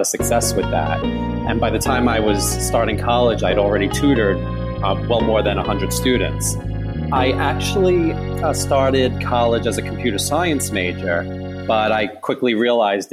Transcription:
0.19 fingered electric bass F#1, tonewheel organ F#3 C#4 A#4 F5, grand piano A#3 F4 F#4 C#5
0.42 grand piano A#3 F4 F#4 C#5
0.62 fingered electric bass G#1, clean electric guitar A#4
0.86 clean electric guitar C#5
1.01 fingered electric bass A#1, grand piano A#2 A#3 B3 D4 G#4, tonewheel organ G#3 D4 A#4, clean electric guitar A#4
1.44 fingered electric bass F1
1.85 fingered electric bass F#1, tonewheel organ F#3 C#4 D#4 A4, grand piano A#3 D#4 F#4 C#5, clean electric guitar G#4
1.92 tonewheel organ A#4
2.10 grand piano A#3 D#4 F#4 C5, clean electric guitar F#4
2.16 grand piano C#5
2.28 fingered electric bass A#1, clean electric guitar G#4
2.51 clean electric guitar F#4
2.69 fingered electric bass G#1
2.92 fingered electric bass F#1
3.10 fingered electric bass A#1
3.34 fingered electric bass A1
3.50 fingered electric bass G#1, grand piano G#2 G#3 D#4 F#4 C5, tonewheel organ F#3 C4 D#4 G4
3.56 tonewheel organ G#4
3.74 grand piano G#3 D#4 F#4 D#5
3.91 fingered electric bass C2, clean electric guitar G#4
4.16 clean electric guitar C5
4.33 fingered electric bass A#1
4.77 fingered electric bass G#1
5.20 fingered electric bass C#2, grand piano C#3 G#3 C#4 F4 B4, tonewheel organ F3 B3 C#4 G#4, clean electric guitar A#4
5.33 clean electric guitar G#4
5.46 grand piano G#3 C#4 F4 G#4, clean electric guitar A#4
5.65 fingered electric bass A#1, clean electric guitar B4
6.14 fingered electric bass G#1
6.64 fingered electric bass G#1
6.95 fingered electric bass D#2
7.14 fingered electric bass F#1, grand piano F#2 F#3 C#4 A#4 F5, tonewheel organ F#3 C#4 A#4, clean electric guitar F#4
7.19 tonewheel organ F5

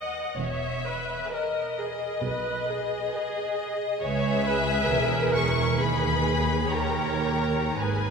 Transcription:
Already playing: violin section G#4 B4 F#5, viola section D#5
0.37 double bass section E1, cello section E2, viola section C#5, violin section E5
0.85 viola section B4
1.30 violin section G#4 B4 D#5, viola section A#4
1.76 viola section G#4
2.22 double bass section B1, cello section B2, viola section B4
2.68 viola section G#4
3.13 violin section G#4 B4
4.01 double bass section C#2, cello section C#2, violin section G#4 B4 E5, viola section C#5
4.45 viola section B4
4.89 double bass section E1, cello section E2, viola section A#4
5.33 violin section C#6
5.75 double bass section D#2, cello section D#2, violin section G#4 B4 B5, viola section G#4
6.70 double bass section D#2, cello section D#2, violin section G4 C#5 A#5, viola section A#4
7.77 double bass section G#1, cello section G#2, violin section G#4 B4 G#5, viola section B4

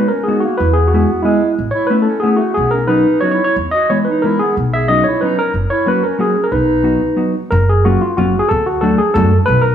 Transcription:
Already playing: hollow-body jazz guitar G#3 B3 D#4 F#4, tine electric piano B4
0.08 clarinet C#4, tine electric piano A#4
0.24 clarinet B3, tine electric piano G#4
0.28 hollow-body jazz guitar G#3 B3 D#4 F#4
0.40 clarinet A#3, tine electric piano F#4
0.58 upright bass E2, clarinet E4, tine electric piano B4
0.73 clarinet B3, tine electric piano G#4
0.88 clarinet B3, tine electric piano F#4
0.94 hollow-body jazz guitar G#3 B3 E4 G#4
1.22 clarinet G#3, hollow-body jazz guitar G#3 B3 E4 G#4, tine electric piano E4
1.59 upright bass A1
1.71 clarinet E4, tine electric piano C#5
1.87 hollow-body jazz guitar A3 B3 C#4 E4, clarinet E4, tine electric piano B4
2.02 clarinet C#4, tine electric piano A4
2.20 hollow-body jazz guitar A3 B3 E4, clarinet B3, tine electric piano G#4
2.24 hollow-body jazz guitar C#4
2.36 clarinet A3, tine electric piano F#4
2.54 upright bass B1, clarinet B3, tine electric piano G#4
2.71 clarinet C#4, tine electric piano A#4
2.86 hollow-body jazz guitar F#3 B3 C#4 D#4, clarinet D#4, tine electric piano B4
3.21 hollow-body jazz guitar F#3 B3 C#4 D#4, clarinet F#4, tine electric piano C#5
3.31 clarinet E4, tine electric piano C#5
3.44 clarinet E4, tine electric piano C#5
3.56 upright bass E2
3.71 clarinet F#4, tine electric piano D#5
3.89 hollow-body jazz guitar E3 G#3 B3 E4, clarinet E4, tine electric piano C#5
4.05 clarinet D#4, tine electric piano B4
4.22 hollow-body jazz guitar E3 G#3 B3 E4, clarinet E4, tine electric piano A#4
4.39 clarinet B3, tine electric piano G#4
4.57 upright bass B1
4.74 clarinet G#4, tine electric piano E5
4.88 hollow-body jazz guitar F#3 B3 C#4 D#4, clarinet F#4, tine electric piano D#5
5.04 clarinet E4, tine electric piano C#5
5.21 hollow-body jazz guitar F#3 B3 C#4 D#4, clarinet D#4, tine electric piano B4
5.38 clarinet C#4, tine electric piano A#4
5.54 upright bass F#1
5.70 clarinet E4, tine electric piano C#5
5.86 hollow-body jazz guitar F#3 A#3 C#4 F#4, clarinet F#4, tine electric piano B4
6.03 clarinet C#4, tine electric piano A#4
6.18 hollow-body jazz guitar F#3 A#3 C#4 F#4, clarinet C#4, tine electric piano G#4
6.43 clarinet C#4, tine electric piano A#4
6.52 upright bass B1, clarinet D#4, tine electric piano B4
6.83 hollow-body jazz guitar F#3 B3 D#4 F#4
7.16 hollow-body jazz guitar F#3 B3 D#4 F#4
7.51 upright bass F#1, tine electric piano A#4
7.69 tine electric piano G#4
7.85 hollow-body jazz guitar F#3 A#3 C#4 F4, tine electric piano F#4
8.01 tine electric piano F4
8.17 upright bass F#1, hollow-body jazz guitar F#3 A#3 C#4 F4, tine electric piano F#4
8.39 tine electric piano G#4
8.49 upright bass D2, tine electric piano A4
8.66 tine electric piano F#4
8.81 hollow-body jazz guitar F#3 A3 D4 F#4, tine electric piano A4
8.98 tine electric piano G#4
9.14 upright bass F#2, hollow-body jazz guitar F#3 A3 D4 F#4, tine electric piano A4
9.46 upright bass B1, tine electric piano B4
9.61 tine electric piano A#4

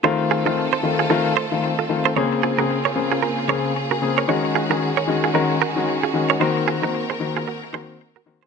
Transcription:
0.03 grand piano D#3 A3 C4 F4, string section D#3 A3 C4 F4 A4, clean electric guitar A4 C5
0.31 clean electric guitar F4 G#4
0.45 grand piano D#3 A3 C4 F4, clean electric guitar F4 A4
0.73 clean electric guitar A4 C5
0.83 grand piano D#3 A3 C4 F4
0.99 clean electric guitar F4 G#4
1.10 grand piano D#3 A3 C4 F4, clean electric guitar F4 A4
1.37 clean electric guitar A4 C5
1.52 grand piano D#3 A3 C4 F4
1.79 clean electric guitar F4 A4
1.89 grand piano D#3 A3 C4 F4
2.05 clean electric guitar A4 C5
2.16 grand piano C#3 A#3 C4 G#4, string section C#3 A#3 F4 G#4, clean electric guitar A#4 C#5
2.43 clean electric guitar F4 G#4
2.58 grand piano C#3 A#3 C4 G#4, clean electric guitar F#4 A#4
2.85 clean electric guitar A#4 C#5
2.96 grand piano C#3 A#3 C4 G#4
3.12 clean electric guitar F4 G#4
3.23 clean electric guitar F4 A#4
3.48 grand piano C#3 A#3 C4 G#4, clean electric guitar A#4 C#5
3.91 clean electric guitar F#4 A#4
4.02 grand piano C#3 A#3 C4 G#4
4.18 clean electric guitar A#4 C#5
4.28 grand piano D#3 G#3 C#4 F#4, string section D#3 G#3 C#4 F#4, clean electric guitar G#4 C#5
4.55 clean electric guitar F4 G#4
4.70 grand piano D#3 G#3 C#4 F#4, clean electric guitar F#4 A#4
4.97 clean electric guitar A#4 C#5
5.08 grand piano D#3 G#3 C#4 F#4
5.24 clean electric guitar F4 G#4
5.34 grand piano D#3 G#3 C#4 F#4, clean electric guitar F#4 A#4
5.62 clean electric guitar F#4 A#4
5.76 grand piano D#3 G#3 C#4 F#4
6.03 clean electric guitar F4 G#4
6.14 grand piano D#3 G#3 C#4 F#4
6.30 clean electric guitar A#4 C#5
6.40 grand piano D#3 A#3 C4 F#4, string section A#3 C4 A#4, clean electric guitar F#4 C5
6.68 clean electric guitar F4 G#4
6.82 grand piano D#3 A#3 C4 F#4, clean electric guitar F#4 A#4
7.10 clean electric guitar G#4 C5
7.20 grand piano D#3 A#3 C4 F#4
7.37 clean electric guitar F4 G#4
7.48 clean electric guitar F#4 A#4
7.73 grand piano D#3 A#3 C4 F#4, clean electric guitar G#4 C5
8.16 clean electric guitar F#4 A#4
8.26 grand piano D#3 A#3 C4 F#4
8.43 clean electric guitar G#4 C5

